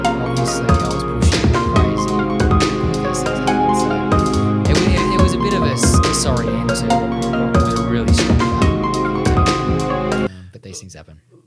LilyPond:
<<
  \new Staff \with { instrumentName = "Harp" } { \time 4/4 \key bes \minor \tempo 4 = 140 bes''8 des'''8 f'''8 ees'''8 des'''4. c'''8 | des'''8 c'''8. des'''8 ees'''4.~ ees'''16 f'''8 | aes''8 c'''8 f'''8 ees'''8 des'''4. c'''8 | des'''8 c'''8. des'''8 ees'''4.~ ees'''16 f'''8 |
bes''8 des'''8 f'''8 ees'''8 des'''4. c'''8 | des'''8 c'''8. des'''8 ees'''4.~ ees'''16 f'''8 | }
  \new Staff \with { instrumentName = "Synth pluck" } { \time 4/4 \key bes \minor f''4 ees''8 des''2 f''8 | ees''4 f''8 ges''4. des''8 ees''8 | ges''4 f''8 ees''8 r2 | des''4 ees''8 f''4. c''8 des''8 |
f''4 ees''8 des''2 f''8 | ees''4 f''8 ges''4. des''8 ees''8 | }
  \new Staff \with { instrumentName = "Tine electric piano" } { \time 4/4 \key bes \minor <c bes des' f'>8 r16 <c bes des' f'>8 r16 <des bes des' f'>4.~ <des bes des' f'>16 r16 <c bes des' f'>8 | <c aes ees' ges'>8 r16 <c aes ees' ges'>8 r16 <c aes ees' ges'>4.~ <c aes ees' ges'>16 r8. | <c aes ees' ges'>8 r16 <c aes ees' aes'>8 r16 <c aes ees' ges'>4.~ <c aes ees' ges'>16 r16 <c aes ees' ges'>8 | <c bes des' f'>8 r16 <c bes des' f'>8 r16 <bes c' des' f'>4.~ <bes c' des' f'>16 r8. |
<c bes des' f'>8 r16 <c bes des' f'>8 r16 <des bes des' f'>4.~ <des bes des' f'>16 r16 <c bes des' f'>8 | <c aes ees' ges'>8 r16 <c aes ees' ges'>8 r16 <c aes ees' ges'>4.~ <c aes ees' ges'>16 r8. | }
  \new Staff \with { instrumentName = "String section" } { \time 4/4 \key bes \minor <des bes>1 | <aes c' ges'>1~ | <aes c' ges'>1 | <des bes>1~ |
<des bes>1 | <aes c' ges'>1 | }
  \new Staff \with { instrumentName = "808-style bass" } { \clef bass \time 4/4 \key bes \minor bes,,4. bes,,4 c,16 bes,,8 bes,8 aes,,16 | aes,,4. ges,,16 aes,,8. aes,,4.~ | aes,,4. aes,,8 aes,8. aes,,8 ges,,8. | bes,,4 bes,8 bes,16 bes,,8. bes,,4.~ |
bes,,4. bes,,4 c,16 bes,,8 bes,8 aes,,16 | aes,,4. ges,,16 aes,,8. aes,,4. | }
  \new DrumStaff \with { instrumentName = "Drums" } \drummode { \time 4/4 hh8. hh16 r8 <hh bd ss>32 hh32 hh32 hh32 hh8. <hh bd>16 <hc sn>16 bd16 <hho ss sn>8 | <hh bd>8. hh16 r8 <hh bd ss>16 bd16 <hc hh sn>8. hh16 r8 <hh ss>8 | hh8. hh16 \tuplet 3/2 { r16 r16 r16 <hh bd ss>16 hh16 hh16 } hh8. <hh bd>16 <hc sn>16 bd16 <hh ss sn>8 | <hh bd>8. hh16 r8 <hh bd ss>16 bd16 <hc hh sn>8. hh16 r8 <hh ss>8 |
hh8. hh16 r8 <hh bd ss>32 hh32 hh32 hh32 hh8. <hh bd>16 <hc sn>16 bd16 <hho ss sn>8 | <hh bd>8. hh16 r8 <hh bd ss>16 bd16 <hc hh sn>8. hh16 r8 <hh ss>8 | }
>>